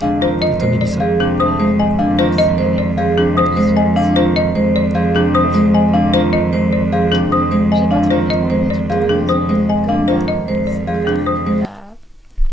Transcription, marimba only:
0.22 0.47 C5 loud
0.42 0.67 D#5 loud
0.81 1.06 D5 medium
1.20 1.46 G#4 medium
1.40 1.65 C5 medium
1.80 2.05 G#5 medium
2.19 2.44 C5 loud
2.38 2.64 D#5 loud
2.78 3.04 D5 medium
3.18 3.43 G#4 medium
3.38 3.63 C5 medium
3.77 4.02 G#5 medium
4.16 4.42 C5 loud
4.36 4.61 D#5 loud
4.76 5.01 D5 medium
5.16 5.41 G#4 medium
5.35 5.60 C5 medium
5.74 6.00 G#5 medium
6.14 6.39 C5 loud
6.33 6.59 D#5 loud
6.73 6.98 D5 medium
7.12 7.38 G#4 medium
7.32 7.58 C5 medium
7.72 7.97 G#5 medium
8.10 8.36 C5 loud
8.30 8.56 D#5 loud
8.70 8.96 D5 medium
9.09 9.35 G#4 medium
9.29 9.55 C5 medium
9.70 9.95 G#5 medium
10.08 10.34 C5 medium
10.28 10.53 D#5 medium
10.67 10.93 D5 medium
11.07 11.32 G#4 medium
11.26 11.52 C5 medium

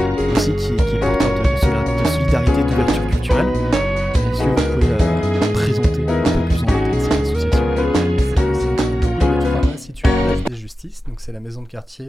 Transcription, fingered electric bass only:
0.00 0.15 F#1 loud
0.18 0.34 F1 medium
0.36 0.72 F#1 loud
0.79 1.14 G#1 medium
1.20 1.40 F#1 medium
1.44 1.60 C2 medium
1.62 1.83 C#2 medium
1.86 2.02 A#1 medium
2.04 2.40 D#2 medium
2.47 2.83 C#2 loud
2.89 3.09 G#1 medium
3.13 3.28 A#1 medium
3.31 3.51 B1 medium
3.54 3.70 A#1 medium
3.73 4.09 F#1 medium
4.15 4.51 A#1 medium
4.57 4.77 C#2 medium
4.81 4.97 D#2 medium
4.99 5.20 E2 loud
5.23 5.39 F#2 medium
5.42 5.77 G#2 medium
5.84 6.20 D#2 medium
6.26 6.62 E2 loud
6.68 6.89 G#1 medium
6.92 7.08 B1 medium
7.11 7.34 C#2 loud
7.34 7.50 D#2 medium
7.53 7.88 C#2 loud
7.95 8.15 F2 medium
8.19 8.34 C2 medium
8.36 8.57 C#2 loud
8.61 8.76 B1 medium
8.79 9.14 A#1 medium
9.21 9.57 C#2 medium
10.05 10.40 F#1 medium

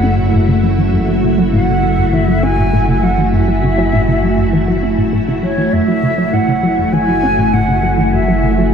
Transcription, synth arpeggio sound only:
0.03 0.14 C#4 medium
0.18 0.25 A2 medium
0.33 0.40 A2 medium
0.48 0.55 C#3 medium
0.63 0.74 F#3 medium
0.78 0.89 E3 medium
0.93 1.04 F#2 medium
1.08 1.22 F#3 medium
1.23 1.37 C#3 medium
1.38 1.49 F#3 medium
1.53 1.60 A2 medium
1.68 1.75 C#3 medium
1.83 1.94 F#3 medium
1.98 2.12 F#2 medium
2.13 2.24 E3 medium
2.28 2.42 F#3 medium
2.43 2.54 C#4 medium
2.58 2.65 A2 medium
2.73 2.80 A2 medium
2.88 2.95 C#3 medium
3.03 3.14 F#3 medium
3.18 3.29 E3 medium
3.33 3.44 F#2 medium
3.48 3.62 F#3 medium
3.63 3.77 C#3 medium
3.78 3.89 F#3 medium
3.93 4.00 A2 medium
4.08 4.15 C#3 medium
4.23 4.34 F#3 medium
4.38 4.52 F#2 medium
4.53 4.64 E3 medium
4.68 4.82 F#3 medium
4.83 4.94 C#4 medium
4.98 5.05 A2 medium
5.13 5.20 A2 loud
5.28 5.35 C#3 medium
5.43 5.54 F#3 medium
5.58 5.69 E3 medium
5.73 5.84 F#2 medium
5.88 6.02 F#3 medium
6.03 6.17 C#3 medium
6.18 6.29 F#3 medium
6.33 6.40 A2 medium
6.48 6.55 C#3 medium
6.63 6.74 F#3 medium
6.78 6.92 F#2 medium
6.93 7.04 E3 medium
7.08 7.22 F#3 medium
7.23 7.34 C#4 medium
7.38 7.45 A2 medium
7.53 7.60 A2 loud
7.68 7.75 C#3 medium
7.83 7.90 F#3 medium
7.98 8.09 E3 medium
8.13 8.24 F#2 medium
8.28 8.42 F#3 medium
8.43 8.57 C#3 medium
8.58 8.69 F#3 medium

